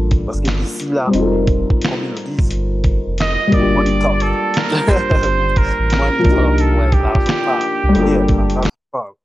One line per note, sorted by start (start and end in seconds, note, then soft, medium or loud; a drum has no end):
0.00 0.26 A1 medium
0.00 1.05 G3 medium
0.00 1.11 A#3 medium
0.00 1.10 D4 medium
0.00 1.12 F4 medium
0.00 1.13 A4 medium
0.11 kick medium
0.11 closed hi-hat medium
0.34 0.64 G1 loud
0.45 finger snap medium
0.45 snare loud
0.45 closed hi-hat medium
0.80 closed hi-hat medium
1.07 3.45 G3 medium
1.07 3.47 C4 medium
1.13 1.64 F1 loud
1.13 3.48 D#4 medium
1.13 3.50 F4 medium
1.13 closed hi-hat medium
1.21 1.26 A4 medium
1.27 3.55 A#4 medium
1.47 kick medium
1.47 closed hi-hat medium
1.70 kick medium
1.82 snare loud
1.82 closed hi-hat medium
1.86 finger snap loud
2.17 closed hi-hat medium
2.39 2.99 G1 medium
2.39 kick medium
2.51 closed hi-hat medium
2.84 kick medium
2.84 closed hi-hat medium
3.07 3.37 F1 medium
3.18 3.56 D#5 loud
3.18 finger snap medium
3.18 snare loud
3.18 closed hi-hat medium
3.47 6.19 G3 medium
3.47 6.20 A#3 medium
3.52 4.33 G1 medium
3.52 6.22 D4 medium
3.52 4.24 D5 loud
3.52 kick medium
3.52 closed hi-hat medium
3.57 6.24 F4 medium
3.57 6.25 G4 medium
3.86 closed hi-hat medium
4.20 4.58 A4 loud
4.20 closed hi-hat medium
4.54 4.91 A#4 medium
4.54 snare loud
4.54 closed hi-hat medium
4.58 finger snap medium
4.89 5.59 C5 loud
4.89 kick medium
4.89 closed hi-hat medium
5.11 5.72 G1 loud
5.11 kick medium
5.23 closed hi-hat medium
5.56 6.62 A#4 loud
5.56 kick medium
5.56 closed hi-hat medium
5.79 6.10 A1 medium
5.90 finger snap medium
5.90 snare loud
5.90 closed hi-hat medium
6.19 7.89 F3 medium
6.19 7.91 A#3 medium
6.25 7.06 C2 loud
6.25 7.92 D4 medium
6.25 kick loud
6.25 closed hi-hat medium
6.29 7.94 D#4 medium
6.29 7.96 G4 medium
6.58 6.95 A4 medium
6.58 closed hi-hat medium
6.92 8.70 G4 medium
6.92 kick medium
6.92 closed hi-hat medium
7.15 kick medium
7.26 snare loud
7.26 closed hi-hat medium
7.30 finger snap medium
7.61 closed hi-hat medium
7.84 7.94 C2 medium
7.89 8.70 G3 medium
7.89 8.03 A3 medium
7.95 8.53 G1 loud
7.95 8.70 A#3 medium
7.95 8.70 D4 medium
7.95 closed hi-hat medium
7.99 8.70 F4 medium
7.99 8.70 A4 medium
8.28 kick medium
8.28 closed hi-hat medium
8.50 8.70 F1 medium
8.50 closed hi-hat medium
8.63 finger snap medium
8.63 snare loud
8.63 closed hi-hat medium